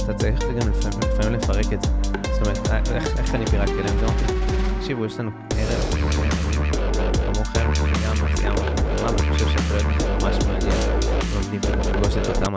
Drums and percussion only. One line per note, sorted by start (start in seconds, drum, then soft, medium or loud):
0.20 kick medium
0.20 closed hi-hat medium
0.41 closed hi-hat medium
0.61 kick medium
0.61 closed hi-hat medium
0.81 closed hi-hat medium
0.92 closed hi-hat soft
1.02 kick medium
1.02 closed hi-hat medium
1.22 closed hi-hat medium
1.43 kick loud
1.43 closed hi-hat medium
1.53 closed hi-hat soft
1.63 closed hi-hat medium
1.83 kick medium
1.83 closed hi-hat medium
2.04 closed hi-hat soft
2.14 cross-stick medium
2.24 kick loud
2.24 closed hi-hat medium
2.45 closed hi-hat medium
2.55 closed hi-hat soft
2.65 kick loud
2.65 closed hi-hat medium
2.85 closed hi-hat medium
3.06 kick loud
3.06 closed hi-hat medium
3.16 closed hi-hat soft
3.26 closed hi-hat medium
3.47 kick loud
3.47 closed hi-hat medium
3.67 closed hi-hat medium
3.88 kick loud
3.88 closed hi-hat medium
4.08 kick loud
4.08 closed hi-hat medium
4.18 closed hi-hat soft
4.28 kick loud
4.28 closed hi-hat medium
4.49 kick loud
4.49 closed hi-hat soft
5.51 kick loud
5.51 closed hi-hat medium
5.51 crash loud
5.71 closed hi-hat medium
5.82 closed hi-hat soft
5.92 closed hi-hat medium
6.12 open hi-hat medium
6.32 cross-stick medium
6.32 snare loud
6.32 clap loud
6.32 closed hi-hat medium
6.43 closed hi-hat soft
6.53 closed hi-hat medium
6.73 closed hi-hat medium
6.94 closed hi-hat medium
7.14 kick loud
7.14 closed hi-hat medium
7.34 closed hi-hat medium
7.45 closed hi-hat soft
7.55 closed hi-hat medium
7.75 open hi-hat medium
7.96 snare loud
7.96 clap loud
7.96 closed hi-hat medium
8.06 closed hi-hat soft
8.16 closed hi-hat medium
8.37 closed hi-hat medium
8.47 cross-stick medium
8.57 closed hi-hat medium
8.67 cross-stick medium
8.77 kick loud
8.77 closed hi-hat medium
8.98 closed hi-hat medium
9.08 closed hi-hat soft
9.18 closed hi-hat medium
9.39 open hi-hat medium
9.59 cross-stick medium
9.59 snare loud
9.59 clap loud
9.59 closed hi-hat medium
9.70 closed hi-hat soft
9.79 closed hi-hat medium
10.00 closed hi-hat medium
10.20 closed hi-hat medium
10.41 kick loud
10.41 closed hi-hat medium
10.61 closed hi-hat soft
10.72 snare soft
10.72 closed hi-hat soft
10.81 closed hi-hat medium
11.02 open hi-hat medium
11.22 snare loud
11.22 clap medium
11.22 closed hi-hat medium
11.33 closed hi-hat soft
11.43 closed hi-hat medium
11.63 closed hi-hat medium
11.74 cross-stick medium
11.83 closed hi-hat medium
11.94 cross-stick medium
12.04 kick loud
12.04 closed hi-hat medium
12.24 closed hi-hat medium
12.35 closed hi-hat soft